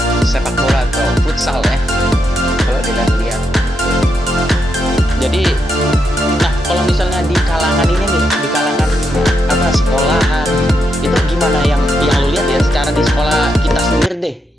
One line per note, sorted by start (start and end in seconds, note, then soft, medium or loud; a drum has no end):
0.00 0.19 A#1 loud
0.00 0.18 A#3 loud
0.00 0.18 D4 medium
0.00 0.18 F4 medium
0.00 0.18 D5 medium
0.00 0.18 F5 loud
0.00 0.18 F6 loud
0.10 closed hi-hat soft
0.22 0.55 A#1 loud
0.22 0.43 A#3 medium
0.22 0.43 D4 medium
0.22 0.43 F4 medium
0.22 0.43 D5 medium
0.22 0.43 F5 loud
0.22 0.43 F6 medium
0.22 kick loud
0.22 closed hi-hat medium
0.34 closed hi-hat soft
0.46 open hi-hat loud
0.57 0.91 A#1 medium
0.57 0.84 A#3 loud
0.57 0.84 D4 medium
0.57 0.84 F4 medium
0.57 0.84 D5 medium
0.57 0.84 F5 loud
0.57 0.84 F6 loud
0.57 closed hi-hat soft
0.69 kick loud
0.69 clap loud
0.69 closed hi-hat medium
0.81 closed hi-hat soft
0.93 1.15 A#1 loud
0.93 1.10 A#3 medium
0.93 1.10 D4 medium
0.93 1.10 F4 medium
0.93 1.10 D5 medium
0.93 1.10 G5 loud
0.93 1.10 G6 medium
0.93 open hi-hat loud
1.05 closed hi-hat soft
1.17 1.62 F1 loud
1.17 1.43 A3 medium
1.17 1.43 C4 medium
1.17 1.43 F4 medium
1.17 1.43 C5 medium
1.17 1.43 F5 medium
1.17 1.43 F6 medium
1.17 kick loud
1.17 closed hi-hat medium
1.29 clap soft
1.29 closed hi-hat soft
1.41 open hi-hat loud
1.53 closed hi-hat soft
1.65 1.86 F1 loud
1.65 1.86 A3 medium
1.65 1.86 C4 medium
1.65 1.86 F4 medium
1.65 1.86 C5 medium
1.65 1.86 G5 medium
1.65 1.86 G6 medium
1.65 kick loud
1.65 clap loud
1.65 closed hi-hat medium
1.77 closed hi-hat soft
1.88 2.10 F1 medium
1.88 2.09 A3 loud
1.88 2.09 C4 medium
1.88 2.09 F4 medium
1.88 2.09 C5 medium
1.88 2.09 F5 loud
1.88 2.09 F6 loud
1.88 open hi-hat loud
2.00 closed hi-hat soft
2.12 2.34 F1 loud
2.12 2.33 A3 medium
2.12 2.33 C4 medium
2.12 2.33 F4 medium
2.12 2.33 C5 medium
2.12 2.33 D5 loud
2.12 2.33 D6 medium
2.12 kick loud
2.12 closed hi-hat medium
2.24 closed hi-hat soft
2.36 2.57 F1 medium
2.36 2.52 A3 medium
2.36 2.52 C4 medium
2.36 2.52 F4 medium
2.36 2.52 C5 medium
2.36 2.52 F5 medium
2.36 2.52 F6 medium
2.36 open hi-hat loud
2.48 closed hi-hat soft
2.60 2.81 F1 loud
2.60 2.81 A3 medium
2.60 2.81 C4 medium
2.60 2.81 F4 medium
2.60 2.81 C5 medium
2.60 2.81 A5 medium
2.60 2.81 A6 medium
2.60 kick loud
2.60 clap loud
2.60 closed hi-hat medium
2.72 closed hi-hat soft
2.84 3.05 F1 medium
2.84 3.04 A3 medium
2.84 3.04 C4 medium
2.84 3.04 F4 medium
2.84 3.04 C5 medium
2.84 3.04 G5 medium
2.84 3.04 G6 medium
2.84 open hi-hat loud
2.96 closed hi-hat soft
3.07 3.53 F1 loud
3.07 3.34 A3 medium
3.07 3.34 C4 medium
3.07 3.34 F4 medium
3.07 3.34 C5 medium
3.07 3.34 F5 medium
3.07 3.34 F6 medium
3.07 kick loud
3.07 closed hi-hat medium
3.19 closed hi-hat soft
3.31 open hi-hat loud
3.43 closed hi-hat soft
3.55 3.77 F1 medium
3.55 3.76 A3 medium
3.55 3.76 C4 medium
3.55 3.76 F4 medium
3.55 3.76 C5 medium
3.55 3.76 G5 medium
3.55 3.76 G6 medium
3.55 kick loud
3.55 clap loud
3.55 closed hi-hat medium
3.67 closed hi-hat soft
3.79 4.00 F1 medium
3.79 3.99 A3 medium
3.79 3.99 C4 medium
3.79 3.99 F4 medium
3.79 3.99 C5 medium
3.79 3.99 F5 loud
3.79 3.99 F6 loud
3.79 open hi-hat loud
3.91 closed hi-hat soft
4.03 4.24 F1 loud
4.03 4.24 A3 medium
4.03 4.24 C4 medium
4.03 4.24 F4 medium
4.03 4.24 C5 medium
4.03 4.24 D5 medium
4.03 4.24 D6 medium
4.03 kick loud
4.03 closed hi-hat medium
4.15 closed hi-hat soft
4.27 4.48 F1 medium
4.27 4.43 A3 medium
4.27 4.43 C4 medium
4.27 4.43 F4 medium
4.27 4.43 C5 medium
4.27 4.43 F5 loud
4.27 4.43 F6 medium
4.27 open hi-hat loud
4.38 closed hi-hat soft
4.50 4.72 F2 loud
4.50 4.71 A3 medium
4.50 4.71 C4 medium
4.50 4.71 F4 medium
4.50 4.71 C5 medium
4.50 4.71 A5 medium
4.50 4.71 A6 medium
4.50 kick loud
4.50 clap loud
4.50 closed hi-hat medium
4.62 closed hi-hat soft
4.74 4.96 F1 loud
4.74 4.94 A3 medium
4.74 4.94 C4 medium
4.74 4.94 F4 medium
4.74 4.94 C5 medium
4.74 4.94 G5 medium
4.74 4.94 G6 medium
4.74 open hi-hat loud
4.86 closed hi-hat soft
4.98 5.43 D2 loud
4.98 5.24 A3 medium
4.98 5.24 D4 medium
4.98 5.24 F4 medium
4.98 5.24 D5 medium
4.98 5.24 F5 medium
4.98 5.24 F6 medium
4.98 kick loud
4.98 closed hi-hat medium
5.10 clap soft
5.10 closed hi-hat soft
5.22 open hi-hat medium
5.34 closed hi-hat soft
5.46 5.67 D2 loud
5.46 5.67 A3 medium
5.46 5.67 D4 medium
5.46 5.67 F4 medium
5.46 5.67 D5 medium
5.46 5.67 G5 medium
5.46 5.67 G6 medium
5.46 kick loud
5.46 clap loud
5.46 closed hi-hat medium
5.58 closed hi-hat soft
5.69 5.91 D2 loud
5.69 5.90 A3 loud
5.69 5.90 D4 medium
5.69 5.90 F4 medium
5.69 5.90 D5 medium
5.69 5.90 F5 loud
5.69 5.90 F6 loud
5.69 open hi-hat loud
5.81 closed hi-hat soft
5.93 6.15 D2 loud
5.93 6.14 A3 medium
5.93 6.14 D4 medium
5.93 6.14 F4 medium
5.93 6.14 D5 medium
5.93 6.14 E5 loud
5.93 6.14 E6 loud
5.93 kick loud
5.93 closed hi-hat medium
6.05 closed hi-hat soft
6.17 6.38 D2 loud
6.17 6.33 A3 medium
6.17 6.33 D4 medium
6.17 6.33 F4 medium
6.17 6.33 D5 medium
6.17 6.33 F5 medium
6.17 6.33 F6 medium
6.17 open hi-hat loud
6.29 closed hi-hat soft
6.41 6.62 D2 loud
6.41 6.62 A3 medium
6.41 6.62 D4 medium
6.41 6.62 F4 medium
6.41 6.62 D5 medium
6.41 6.62 A5 medium
6.41 6.62 A6 medium
6.41 kick loud
6.41 clap loud
6.41 closed hi-hat medium
6.53 closed hi-hat soft
6.65 6.86 D2 medium
6.65 6.85 A3 medium
6.65 6.85 D4 medium
6.65 6.85 F4 medium
6.65 6.85 D5 medium
6.65 6.85 G5 medium
6.65 6.85 G6 medium
6.65 open hi-hat loud
6.77 closed hi-hat soft
6.88 7.34 D2 loud
6.88 7.15 A3 medium
6.88 7.15 D4 medium
6.88 7.15 F4 medium
6.88 7.15 D5 medium
6.88 7.15 F5 medium
6.88 7.15 F6 medium
6.88 kick loud
6.88 closed hi-hat medium
7.00 closed hi-hat soft
7.12 open hi-hat loud
7.24 closed hi-hat soft
7.36 7.57 D2 medium
7.36 7.57 A3 medium
7.36 7.57 D4 medium
7.36 7.57 F4 medium
7.36 7.57 D5 medium
7.36 7.57 G5 medium
7.36 7.57 G6 medium
7.36 kick loud
7.36 clap loud
7.36 closed hi-hat medium
7.48 closed hi-hat soft
7.60 7.81 D2 loud
7.60 7.80 A3 loud
7.60 7.80 D4 medium
7.60 7.80 F4 medium
7.60 7.80 D5 medium
7.60 7.80 F5 loud
7.60 7.80 F6 loud
7.60 open hi-hat loud
7.72 closed hi-hat soft
7.84 8.05 D2 loud
7.84 8.05 A3 medium
7.84 8.05 D4 medium
7.84 8.05 F4 medium
7.84 8.05 D5 medium
7.84 8.05 E5 loud
7.84 8.05 E6 loud
7.84 kick loud
7.84 closed hi-hat medium
7.96 clap soft
7.96 closed hi-hat soft
8.07 8.29 D2 loud
8.07 8.24 A3 medium
8.07 8.24 D4 medium
8.07 8.24 F4 medium
8.07 8.24 D5 medium
8.07 8.24 F5 loud
8.07 8.24 F6 medium
8.07 open hi-hat loud
8.19 closed hi-hat soft
8.31 8.52 A3 medium
8.31 8.52 D4 medium
8.31 8.52 F4 medium
8.31 8.52 D5 medium
8.31 8.52 A5 medium
8.31 8.52 A6 medium
8.31 clap loud
8.31 closed hi-hat medium
8.43 closed hi-hat soft
8.55 8.75 A3 medium
8.55 8.75 D4 medium
8.55 8.75 F4 medium
8.55 8.75 D5 medium
8.55 8.75 G5 medium
8.55 8.75 G6 medium
8.55 open hi-hat loud
8.67 closed hi-hat soft
8.78 9.24 F1 loud
8.78 8.90 F3 medium
8.78 8.90 A3 medium
8.78 9.05 A3 medium
8.78 9.05 C4 medium
8.78 8.90 C4 medium
8.78 9.05 F4 medium
8.78 8.90 A4 medium
8.78 9.05 C5 medium
8.78 9.05 F5 medium
8.78 9.05 F6 medium
8.78 kick loud
8.78 closed hi-hat medium
8.78 crash medium
8.91 clap soft
8.91 closed hi-hat soft
9.03 open hi-hat loud
9.14 9.47 F3 medium
9.14 9.47 A3 medium
9.14 9.48 C4 medium
9.14 9.48 A4 loud
9.14 closed hi-hat soft
9.27 9.48 F1 loud
9.27 9.48 A3 medium
9.27 9.48 C4 medium
9.27 9.48 F4 medium
9.27 9.48 C5 medium
9.27 9.48 G5 medium
9.27 9.47 G6 medium
9.27 kick loud
9.27 clap loud
9.27 closed hi-hat medium
9.38 closed hi-hat soft
9.50 9.72 F1 loud
9.50 9.61 F3 loud
9.50 9.61 A3 medium
9.50 9.71 A3 loud
9.50 9.71 C4 medium
9.50 9.61 C4 medium
9.50 9.71 F4 medium
9.50 9.62 A4 loud
9.50 9.71 C5 medium
9.50 9.71 F5 loud
9.50 9.71 F6 loud
9.50 open hi-hat loud
9.62 closed hi-hat soft
9.74 9.96 F1 medium
9.74 9.95 A3 medium
9.74 9.95 C4 medium
9.74 9.95 F4 medium
9.74 9.95 C5 medium
9.74 9.95 D5 medium
9.74 9.95 D6 medium
9.74 kick loud
9.74 closed hi-hat medium
9.85 10.07 F3 loud
9.85 10.07 A3 medium
9.85 10.07 C4 medium
9.85 10.07 A4 loud
9.85 closed hi-hat soft
9.98 10.19 F1 loud
9.98 10.14 A3 medium
9.98 10.14 C4 medium
9.98 10.14 F4 medium
9.98 10.14 C5 medium
9.98 10.14 F5 loud
9.98 10.14 F6 loud
9.98 open hi-hat loud
10.09 10.42 F3 medium
10.09 10.43 A3 medium
10.09 10.43 C4 medium
10.09 10.43 A4 loud
10.09 closed hi-hat soft
10.22 10.43 F1 loud
10.22 10.43 A3 medium
10.22 10.43 C4 medium
10.22 10.43 F4 medium
10.22 10.43 C5 medium
10.22 10.43 A5 medium
10.22 10.43 A6 medium
10.22 kick loud
10.22 clap loud
10.22 closed hi-hat medium
10.34 closed hi-hat soft
10.45 10.67 F1 medium
10.45 10.66 F3 medium
10.45 10.66 A3 medium
10.45 10.66 C4 medium
10.45 10.67 C4 medium
10.45 10.66 F4 medium
10.45 10.67 A4 medium
10.45 10.66 C5 medium
10.45 10.66 G5 medium
10.45 10.66 G6 medium
10.45 open hi-hat loud
10.58 closed hi-hat soft
10.69 11.15 F1 loud
10.69 10.80 F3 medium
10.69 10.80 A3 medium
10.69 10.96 A3 medium
10.69 10.96 C4 medium
10.69 10.80 C4 medium
10.69 10.96 F4 medium
10.69 10.81 A4 loud
10.69 10.96 C5 medium
10.69 10.96 F5 medium
10.69 10.96 F6 medium
10.69 kick loud
10.69 closed hi-hat medium
10.81 closed hi-hat soft
10.93 open hi-hat loud
11.04 11.38 F3 medium
11.04 11.38 A3 medium
11.04 11.38 C4 medium
11.04 11.38 A4 loud
11.04 closed hi-hat soft
11.17 11.38 F1 medium
11.17 11.38 A3 medium
11.17 11.38 C4 medium
11.17 11.38 F4 medium
11.17 11.38 C5 medium
11.17 11.38 G5 medium
11.17 11.38 G6 medium
11.17 kick loud
11.17 clap loud
11.17 closed hi-hat medium
11.29 closed hi-hat soft
11.40 11.62 F1 loud
11.40 11.51 F3 loud
11.40 11.52 A3 medium
11.40 11.61 A3 medium
11.40 11.61 C4 medium
11.40 11.52 C4 medium
11.40 11.61 F4 medium
11.40 11.52 A4 loud
11.40 11.61 C5 medium
11.40 11.61 F5 loud
11.40 11.61 F6 loud
11.40 open hi-hat loud
11.53 closed hi-hat soft
11.65 11.86 F1 loud
11.65 11.86 A3 medium
11.65 11.86 C4 medium
11.65 11.86 F4 medium
11.65 11.86 C5 medium
11.65 11.86 D5 loud
11.65 11.86 D6 medium
11.65 kick loud
11.65 closed hi-hat medium
11.76 11.97 F3 medium
11.76 11.97 A3 medium
11.76 11.98 C4 medium
11.76 11.98 A4 loud
11.76 closed hi-hat soft
11.88 12.10 F1 loud
11.88 12.05 A3 medium
11.88 12.05 C4 medium
11.88 12.05 F4 medium
11.88 12.05 C5 medium
11.88 12.05 F5 loud
11.88 12.05 F6 medium
11.88 open hi-hat loud
12.00 12.33 F3 medium
12.00 12.33 A3 medium
12.00 12.33 C4 medium
12.00 12.33 A4 medium
12.00 closed hi-hat soft
12.12 12.34 F2 loud
12.12 12.33 A3 medium
12.12 12.33 C4 medium
12.12 12.33 F4 medium
12.12 12.33 C5 medium
12.12 12.33 A5 medium
12.12 12.33 A6 medium
12.12 kick loud
12.12 clap loud
12.12 closed hi-hat medium
12.24 closed hi-hat soft
12.35 12.57 F1 medium
12.35 12.57 F3 medium
12.35 12.57 A3 medium
12.35 12.56 A3 medium
12.35 12.56 C4 medium
12.35 12.57 C4 medium
12.35 12.56 F4 medium
12.35 12.57 A4 medium
12.35 12.56 C5 medium
12.35 12.56 G5 medium
12.35 12.56 G6 medium
12.35 open hi-hat loud
12.48 closed hi-hat soft
12.59 13.05 A#1 loud
12.59 12.70 F3 medium
12.59 12.71 A#3 medium
12.59 12.86 A#3 medium
12.59 12.86 D4 medium
12.59 12.71 D4 medium
12.59 12.86 F4 medium
12.59 12.71 A#4 medium
12.59 12.86 D5 medium
12.59 12.86 F5 medium
12.59 12.86 F6 medium
12.59 kick loud
12.59 closed hi-hat medium
12.72 clap soft
12.72 closed hi-hat soft
12.84 open hi-hat loud
12.95 13.28 F3 loud
12.95 13.28 A#3 medium
12.95 13.29 D4 medium
12.95 13.29 A#4 loud
12.95 closed hi-hat soft
13.07 13.29 A#1 loud
13.07 13.28 A#3 medium
13.07 13.28 D4 medium
13.07 13.28 F4 medium
13.07 13.28 D5 medium
13.07 13.28 G5 medium
13.07 13.28 G6 medium
13.07 kick loud
13.07 clap loud
13.07 closed hi-hat medium
13.19 closed hi-hat soft
13.31 13.53 A#1 loud
13.31 13.42 F3 loud
13.31 13.42 A#3 medium
13.31 13.52 A#3 loud
13.31 13.52 D4 medium
13.31 13.42 D4 medium
13.31 13.52 F4 medium
13.31 13.43 A#4 loud
13.31 13.52 D5 medium
13.31 13.52 F5 loud
13.31 13.52 F6 loud
13.31 open hi-hat loud
13.43 closed hi-hat soft
13.55 13.77 A#1 loud
13.55 13.76 A#3 medium
13.55 13.76 D4 medium
13.55 13.76 F4 medium
13.55 13.76 D5 medium
13.55 13.76 F5 medium
13.55 13.76 F6 loud
13.55 kick loud
13.55 closed hi-hat medium
13.66 13.88 F3 medium
13.66 13.88 A#3 medium
13.66 13.88 D4 medium
13.66 13.88 A#4 loud
13.66 closed hi-hat soft
13.79 14.00 A#1 loud
13.79 13.95 A#3 medium
13.79 13.95 D4 medium
13.79 13.95 F4 medium
13.79 13.95 D5 medium
13.79 13.95 F5 medium
13.79 13.95 F6 medium
13.79 open hi-hat loud
13.90 14.06 F3 medium
13.90 14.06 A#3 medium
13.90 14.06 D4 medium
13.90 14.06 A#4 medium
13.90 closed hi-hat soft
14.03 14.06 A#1 loud
14.03 14.06 A#3 medium
14.03 14.06 D4 medium
14.03 14.06 F4 medium
14.03 14.06 D5 medium
14.03 14.06 A#5 medium
14.03 14.06 A#6 medium
14.03 kick loud
14.03 clap loud
14.03 closed hi-hat medium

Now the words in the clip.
sepak bola atau futsal ya. Kalau dilihat-lihat gitu. Jadi Nah, kalau misalnya di kalangan ini nih, di kalangan apa sekolahan, itu gimana yang yang lu lihat ya secara di sekolah kita sendiri deh.